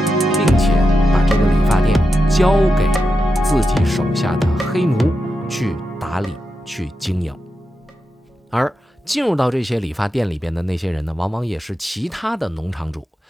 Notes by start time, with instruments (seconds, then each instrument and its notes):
Already playing: steel-string acoustic guitar G#2 C4 D#4, tine electric piano D#3 F#3 G#3 C4 F#4, ambient pad F#4 D#5 G#5 C6
0.07 steel-string acoustic guitar F#3, closed hi-hat
0.21 closed hi-hat
0.31 steel-string acoustic guitar D#4, closed hi-hat
0.44 tine electric piano D#3 F#3, ambient pad D#5 C#6, closed hi-hat
0.48 808-style bass D#1, steel-string acoustic guitar D#3, tine electric piano G#3 C#4, kick
0.53 tine electric piano F5
0.72 steel-string acoustic guitar G#3
0.89 steel-string acoustic guitar C#4
1.13 steel-string acoustic guitar F#4
1.30 steel-string acoustic guitar G#3, cross-stick
1.54 steel-string acoustic guitar C#4
1.71 steel-string acoustic guitar G#3, closed hi-hat
1.95 808-style bass D#1, steel-string acoustic guitar F#4, kick
2.12 steel-string acoustic guitar D#3, closed hi-hat
2.36 steel-string acoustic guitar G#3
2.54 steel-string acoustic guitar C#4, tine electric piano D#5
2.77 steel-string acoustic guitar F#4
2.94 steel-string acoustic guitar G#3, tine electric piano F#5, cross-stick, closed hi-hat
3.18 steel-string acoustic guitar C#4
3.36 steel-string acoustic guitar G#3, tine electric piano G#5, closed hi-hat
3.49 closed hi-hat
3.60 steel-string acoustic guitar F#4, closed hi-hat
3.73 tine electric piano C#3 F3
3.77 steel-string acoustic guitar A#2, tine electric piano G#3 A#3, ambient pad G#4 F5 A#5, kick
3.82 tine electric piano F4
4.01 steel-string acoustic guitar G#3
4.18 steel-string acoustic guitar C#4
4.42 steel-string acoustic guitar F4, kick
4.59 steel-string acoustic guitar G#3, cross-stick
4.83 steel-string acoustic guitar C#4
5.00 steel-string acoustic guitar G#3, kick
5.24 steel-string acoustic guitar F4
5.41 steel-string acoustic guitar A#2
5.65 steel-string acoustic guitar G#3
5.82 steel-string acoustic guitar C#4
6.06 steel-string acoustic guitar F4
6.23 steel-string acoustic guitar G#3, cross-stick
6.47 steel-string acoustic guitar C#4
6.64 steel-string acoustic guitar G#3
6.88 steel-string acoustic guitar F4
7.01 tine electric piano C#3 F3
7.05 steel-string acoustic guitar A#2, tine electric piano G#3 A#3, kick
7.11 tine electric piano F4
7.29 steel-string acoustic guitar G#3
7.47 steel-string acoustic guitar C#4
7.70 steel-string acoustic guitar F4
7.87 steel-string acoustic guitar G#3, cross-stick
8.11 steel-string acoustic guitar C#4
8.29 steel-string acoustic guitar G#3, tine electric piano C#5
8.53 steel-string acoustic guitar F4, tine electric piano D#5, kick
8.70 steel-string acoustic guitar A#2, tine electric piano F5
8.94 steel-string acoustic guitar G#3, tine electric piano F5
9.11 steel-string acoustic guitar C#4
9.35 steel-string acoustic guitar F4, tine electric piano G#5
9.50 tine electric piano B2 G3 A3 B3 A5, steel-string acoustic guitar A3
9.55 tine electric piano C#3 E4
9.76 steel-string acoustic guitar G4, tine electric piano C#6
9.93 steel-string acoustic guitar C#4
10.17 steel-string acoustic guitar B4